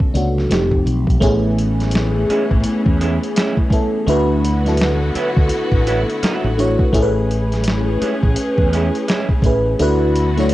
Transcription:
Already playing: fm electric piano D3 A3 B3 C#4 F#4 A4
0.00 muted fretless electric bass stroke, kick
0.14 fretless electric bass C#2, fm electric piano A3 B3 C#4 D4 F#4, closed hi-hat
0.38 snare
0.49 fretless electric bass F1, fm electric piano F3 A3 C4 D#4 G4, snare, closed hi-hat
0.71 kick
0.86 fretless electric bass B1, closed hi-hat
1.07 kick, closed hi-hat
1.20 fretless electric bass A1, string section E3 A3 C#4, fm electric piano A3 B3 C#4 E4 G#4, kick, closed hi-hat
1.58 closed hi-hat
1.80 snare, closed hi-hat
1.91 closed hi-hat
1.95 snare
2.30 clean electric guitar G#3 C#4 E4, closed hi-hat
2.51 fretless electric bass A1, kick
2.63 muted fretless electric bass stroke, closed hi-hat
2.86 fretless electric bass E2, kick
3.01 clean electric guitar G#3 C#4 E4, closed hi-hat
3.23 closed hi-hat
3.36 clean electric guitar G#3 C#4 E4, snare, closed hi-hat
3.57 kick
3.70 fm electric piano A3 B3 C#4 E4 A4, kick, closed hi-hat
4.06 fretless electric bass D2, string section D3 B3 E4 F#4, fm electric piano A3 D4 E4 F#4, closed hi-hat
4.10 fm electric piano B4
4.45 closed hi-hat
4.65 fm electric piano A3 D4 E4 F#4 A4, snare, closed hi-hat
4.77 closed hi-hat
4.81 snare
5.15 clean electric guitar F#3 B3 E4, muted fretless electric bass stroke, closed hi-hat
5.37 fretless electric bass D2, kick
5.49 muted fretless electric bass stroke, closed hi-hat
5.72 fretless electric bass A1, kick
5.87 clean electric guitar F#3 B3 E4, closed hi-hat
6.10 closed hi-hat
6.23 clean electric guitar F#3 B3 E4, muted fretless electric bass stroke, snare, closed hi-hat
6.44 fretless electric bass A1
6.57 fm electric piano A3 D4 E4 F#4 C#5, closed hi-hat
6.79 kick
6.91 fretless electric bass A1, string section A3 C#4 G#4, fm electric piano A3 C#4 E4 G#4, kick, closed hi-hat
6.96 fm electric piano A4
7.02 fm electric piano B4
7.31 closed hi-hat
7.52 snare, closed hi-hat
7.64 closed hi-hat
7.68 snare
8.02 clean electric guitar G#3 C#4 E4, closed hi-hat
8.23 fretless electric bass A1, kick
8.36 muted fretless electric bass stroke, closed hi-hat
8.58 fretless electric bass E2, kick
8.73 clean electric guitar G#3 C#4 E4, closed hi-hat
8.95 closed hi-hat
9.08 clean electric guitar G#3 C#4 E4, snare, closed hi-hat
9.29 kick
9.42 fretless electric bass A1, fm electric piano A3 C#4 E4 G#4, kick, closed hi-hat
9.46 fm electric piano B4
9.78 fretless electric bass D2, string section D3 B3 E4 F#4, fm electric piano A3 D4 E4 F#4 B4, closed hi-hat
10.16 closed hi-hat
10.37 fm electric piano A3 D4 E4 F#4 C#5, snare, closed hi-hat
10.49 closed hi-hat

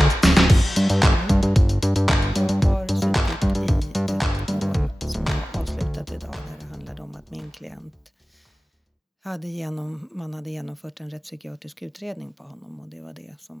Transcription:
0.10 closed hi-hat, cabasa
0.23 analog synth bass D1, snare, open hi-hat, cabasa
0.37 analog synth bass D1, snare, closed hi-hat, cabasa
0.50 analog synth bass G1, kick, closed hi-hat, crash
0.76 analog synth bass G2, closed hi-hat
0.90 analog synth bass G2, closed hi-hat
1.03 analog synth bass G1, kick, clap, closed hi-hat
1.29 analog synth bass G2, kick, closed hi-hat
1.43 analog synth bass G2, closed hi-hat
1.56 analog synth bass G1, kick, closed hi-hat
1.69 closed hi-hat
1.82 analog synth bass G2, closed hi-hat
1.96 analog synth bass G2, closed hi-hat
2.09 analog synth bass G1, kick, clap, closed hi-hat
2.22 closed hi-hat
2.35 analog synth bass G2, closed hi-hat
2.49 analog synth bass G2, closed hi-hat
2.62 analog synth bass G1, kick, closed hi-hat
2.89 analog synth bass G2, closed hi-hat
3.02 analog synth bass G2, closed hi-hat
3.15 analog synth bass G1, kick, clap, closed hi-hat
3.29 clap
3.42 analog synth bass G2, kick, closed hi-hat
3.55 analog synth bass G2, closed hi-hat
3.68 analog synth bass G1, kick, closed hi-hat
3.82 closed hi-hat
3.95 analog synth bass G2, closed hi-hat
4.08 analog synth bass G2, closed hi-hat
4.21 analog synth bass G1, kick, clap, closed hi-hat
4.35 closed hi-hat
4.48 analog synth bass G2, closed hi-hat
4.61 analog synth bass G2, closed hi-hat
4.74 analog synth bass D2, kick, closed hi-hat
5.01 analog synth bass D1, closed hi-hat
5.14 analog synth bass D1, closed hi-hat
5.28 analog synth bass D2, kick, clap, closed hi-hat
5.54 analog synth bass D1, kick, closed hi-hat
5.67 analog synth bass D1, closed hi-hat
5.81 analog synth bass D2, kick, closed hi-hat
5.94 closed hi-hat
6.07 analog synth bass D1, closed hi-hat
6.21 analog synth bass D1, closed hi-hat
6.34 analog synth bass D2, kick, clap, closed hi-hat
6.47 closed hi-hat
6.60 analog synth bass D1, closed hi-hat
6.74 analog synth bass D1, closed hi-hat
6.87 analog synth bass D2, kick, closed hi-hat
7.13 analog synth bass D1, closed hi-hat
7.27 analog synth bass D1, closed hi-hat
7.40 analog synth bass D2, kick, clap, closed hi-hat
7.53 clap
7.66 analog synth bass D1, kick, closed hi-hat
7.80 analog synth bass D1, closed hi-hat
7.93 analog synth bass D2, kick, closed hi-hat
8.07 closed hi-hat
8.20 analog synth bass D1, closed hi-hat
8.33 analog synth bass D1, closed hi-hat
8.46 analog synth bass D2, kick, clap, closed hi-hat
8.60 closed hi-hat
8.73 analog synth bass D1, closed hi-hat
8.86 analog synth bass D1, closed hi-hat

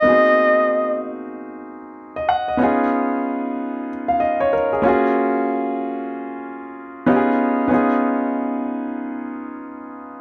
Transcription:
Already playing: flugelhorn D#5
0.02 grand piano A#3 B3 D#4
0.07 grand piano C4 F#4 G#4
2.16 grand piano D#5
2.29 grand piano F#5
2.48 grand piano D#5
2.57 grand piano B3 C#4 D#4
2.62 grand piano F4 G#4
4.08 grand piano F5
4.20 grand piano D#5
4.40 grand piano C#5
4.53 grand piano A#4
4.73 grand piano G#4
4.82 grand piano A#3 C#4 F4
4.87 grand piano F#4 G#4
7.06 grand piano B3 C#4 D#4 F4 G4
7.16 grand piano G#4
7.68 grand piano B3 C#4 D#4
7.72 grand piano F4 G#4

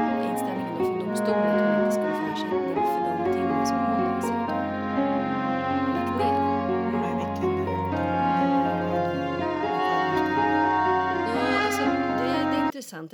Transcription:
Already playing: string section A#2 G#3 D#4, clarinet A#3
0.07 cello C#4, nylon-string guitar G#4
0.32 cello C4
0.56 nylon-string guitar A#4
0.80 nylon-string guitar F#4
1.03 clarinet G#3, cello A#3, string section F#4
1.28 nylon-string guitar G#4
1.53 nylon-string guitar F#4
1.77 nylon-string guitar F#4
2.03 cello D#4
2.27 nylon-string guitar A#4
2.51 cello C#4, nylon-string guitar F#4
2.74 string section F#2 C#3 D#3 F#3 F4, clarinet A#3, cello F4, nylon-string guitar G#4
3.25 cello C#4, nylon-string guitar F#4
3.49 nylon-string guitar G#4
3.75 cello C4
3.99 nylon-string guitar F#4
4.23 cello A#3, nylon-string guitar A#4
4.47 string section C#3 C4, cello G#3, clarinet C4, nylon-string guitar D#4
4.97 nylon-string guitar C#4
5.21 nylon-string guitar D#4
5.48 cello C4
5.70 nylon-string guitar C#4
5.95 cello A#3, nylon-string guitar F4
6.19 string section D#3 F#3 C#4, clarinet A#3, cello C#4, nylon-string guitar G#4
6.68 cello A#3, nylon-string guitar F#4
6.93 nylon-string guitar G#4
7.20 cello G#3
7.42 nylon-string guitar F#4
7.67 cello F#3, nylon-string guitar A#4
7.91 string section C#3 C5 F5, cello F3, clarinet C#4, nylon-string guitar D#4
8.40 nylon-string guitar C#4
8.65 nylon-string guitar D#4
8.92 cello F4
9.14 nylon-string guitar C#4
9.39 cello D#4, nylon-string guitar F4
9.63 string section D#3 F#3 C#4, clarinet D#4, cello F#4, nylon-string guitar G#4
10.12 cello D#4, nylon-string guitar F#4
10.37 nylon-string guitar G#4
10.63 cello F#4
10.85 nylon-string guitar F#4
11.10 cello F4, nylon-string guitar A#4
11.34 string section C#3 C4, clarinet C4, nylon-string guitar D#4, cello G#4
11.84 nylon-string guitar C#4, cello F4
12.09 nylon-string guitar D#4
12.34 cello D#4
12.57 nylon-string guitar C#4

